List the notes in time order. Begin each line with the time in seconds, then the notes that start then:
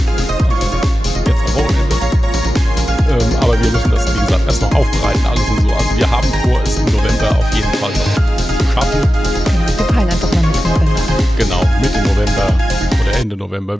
Already playing: D#3 F3 G#3 C4 F4
0.07 G#4 C5 F5 F6, closed hi-hat
0.18 F1 G#4, snare, open hi-hat, tambourine
0.29 F1 C5 D#5 D#6, closed hi-hat, tambourine
0.40 D#4, kick, closed hi-hat, tambourine
0.50 D#4 F4 C#5 C#6, closed hi-hat
0.61 F1 C5, open hi-hat, tambourine
0.72 F1 D#4 F4 C#5 C#6, closed hi-hat, tambourine
0.83 F5, kick, snare, open hi-hat
0.94 C5, closed hi-hat
1.04 F1 G#4, open hi-hat, tambourine
1.15 F1 D#5, closed hi-hat, tambourine
1.26 C#3 F3 A#3 F4 C#5 A#5 A#6, kick, closed hi-hat, tambourine
1.37 F4, closed hi-hat
1.47 A#1 C#5, open hi-hat, tambourine
1.58 A#1 F4 C#5 A#5 A#6, closed hi-hat, tambourine
1.69 G#5, kick, snare, closed hi-hat, tambourine
1.80 C#5, closed hi-hat
1.91 A#1 A#4 C#5 A#5 A#6, open hi-hat, tambourine
2.01 A#1 F5, closed hi-hat, tambourine
2.12 F4, kick, closed hi-hat, tambourine
2.23 F4 C#5 A#5 A#6, closed hi-hat
2.34 A#1 C#5, open hi-hat, tambourine
2.45 A#1 F4, closed hi-hat, tambourine
2.55 G#5 C6 C7, kick, snare, closed hi-hat
2.66 C#5, closed hi-hat
2.77 A#1 A#4, open hi-hat, tambourine
2.88 A#1 F5 G#5 G#6, closed hi-hat, tambourine
2.99 F4, kick, closed hi-hat, tambourine
3.09 F4, closed hi-hat
3.20 A#1 C#5, open hi-hat, tambourine
3.31 A#1 F4, closed hi-hat, tambourine
3.42 G#5, kick, snare, closed hi-hat, tambourine
3.52 A#4 C#5 G5 G6, closed hi-hat
3.63 A#1 A#4, snare, open hi-hat, tambourine
3.74 A#1 C#5 F5 F6, closed hi-hat, tambourine
3.85 F4, kick, closed hi-hat
3.96 F4 C#5 F5 F6, closed hi-hat
4.07 A#1 C#5, open hi-hat, tambourine
4.17 A#1 F4 C#5 F5 F6, closed hi-hat, tambourine
4.28 G#5, kick, snare, open hi-hat
4.39 C#5, closed hi-hat
4.50 A#1 A#4, open hi-hat, tambourine
4.61 A#1 F5, closed hi-hat, tambourine
4.71 C3 D#3 G#3 D#4 G#4 G#5 C6 C7, kick, closed hi-hat, tambourine
4.82 D#4, closed hi-hat
4.93 G#1 D#5, open hi-hat, tambourine
5.04 G#1 D#4 G#5 C6 C7, closed hi-hat, tambourine
5.14 C6, kick, snare, closed hi-hat
5.25 D#5, closed hi-hat
5.36 G#1 C5 G#5 C6 C7, open hi-hat, tambourine
5.47 G#1 G#5, closed hi-hat, tambourine
5.58 D#4, kick, closed hi-hat, tambourine
5.68 D#4 G#5 C6 C7, closed hi-hat
5.79 G#1 D#5, open hi-hat, tambourine
5.90 G#1 D#4, tambourine
6.01 G#5 C6 C7, kick, snare, closed hi-hat
6.12 D#5, closed hi-hat
6.22 G#1 C5, open hi-hat, tambourine
6.33 G#1 G5 G#5 A#5 A#6, closed hi-hat, tambourine
6.44 D#4, kick, closed hi-hat
6.55 D#4, closed hi-hat
6.66 G#1 D#5, open hi-hat, tambourine
6.76 G#1 D#4, closed hi-hat, tambourine
6.87 C6, kick, snare, closed hi-hat
6.98 C5 D#5 G#5 G#6, closed hi-hat
7.09 G#1 C5, snare, open hi-hat, tambourine
7.19 G#1 D#5 G5 G#5 G6, closed hi-hat, tambourine
7.30 D#4, kick, closed hi-hat, reverse cymbal
7.41 D#4 D#5 G5 G6, closed hi-hat
7.52 G#1 D#4, open hi-hat, tambourine
7.62 D#1 C5 G#5 C6 G#6, closed hi-hat, tambourine
7.73 D#4, snare, open hi-hat, tambourine
7.84 D#6, closed hi-hat
7.95 G#1 D#5, open hi-hat, tambourine
8.06 G#2 C6, closed hi-hat, tambourine
8.17 F3 D#4 F4 G#4 F5 F6, kick, closed hi-hat, tambourine
8.27 D#4, closed hi-hat
8.38 F1 C5, open hi-hat, ride, tambourine
8.49 F1 D#4 G#4 F5 F6, closed hi-hat, tambourine
8.60 F5, kick, snare, closed hi-hat, tambourine
8.71 C5, closed hi-hat
8.81 F1 G#4 F5 F6, open hi-hat, ride, tambourine
8.92 F1 D#5, closed hi-hat, tambourine
9.03 D#4, kick, closed hi-hat, tambourine
9.14 D#4 G#4 F5 F6, closed hi-hat
9.25 F1 C5, open hi-hat, ride, tambourine
9.35 F1 D#4, closed hi-hat, tambourine
9.46 D#5 F5 G5 G6, kick, snare, closed hi-hat
9.57 C5, closed hi-hat
9.68 F1 G#4, open hi-hat, ride, tambourine
9.78 F1 C5 D#5 D#6, closed hi-hat, tambourine
9.89 D#4, kick, closed hi-hat, tambourine
10.00 D#4, closed hi-hat
10.11 F1 C5, open hi-hat, ride, tambourine
10.22 F1 D#4, closed hi-hat, tambourine
10.32 F5, kick, snare, closed hi-hat
10.43 F4 C5 C#5 C#6, closed hi-hat
10.54 F1 G#4, snare, open hi-hat, ride, tambourine
10.65 F1 G#4 C5 D#5 C6, closed hi-hat, tambourine
10.76 D#4, kick, closed hi-hat, tambourine
10.86 D#4 G#4 C5 C6, closed hi-hat
10.97 F1 C5, open hi-hat, ride, tambourine
11.08 F1 D#4 G#4 C5 C6, closed hi-hat, tambourine
11.19 F5, kick, snare, open hi-hat
11.30 C5, closed hi-hat
11.40 F1 G#4, open hi-hat, ride, tambourine
11.51 F1 D#5, closed hi-hat, tambourine
11.62 D#4 F5 G#5 G#6, kick, closed hi-hat, tambourine
11.73 D#4, closed hi-hat
11.84 F1 C5, open hi-hat, ride, tambourine
11.94 F1 D#4 F5 G#5 G#6, closed hi-hat, tambourine
12.05 F5, kick, snare, closed hi-hat
12.16 C5, closed hi-hat
12.27 F1 G#4 F5 G#5 G#6, open hi-hat, ride, tambourine
12.38 F1 D#5, closed hi-hat, tambourine
12.48 D#4, kick, closed hi-hat
12.59 D#4 F5 G#5 G#6, closed hi-hat
12.70 F1 C5, open hi-hat, ride, tambourine
12.81 F1 D#4, closed hi-hat, tambourine
12.91 F5 G5 A#5 A#6, kick, snare, closed hi-hat, tambourine
13.02 C5, closed hi-hat
13.13 F1 G#4, open hi-hat, ride, tambourine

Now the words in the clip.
Also jetzt am Wochenende. Ähm, aber wir müssen das, wie gesagt, erst noch aufbereiten, alles und so. Also wir haben vor, es im November auf jeden Fall noch zu schaffen. Genau, wir peilen einfach mal Mitte November an. Genau, Mitte November oder Ende November.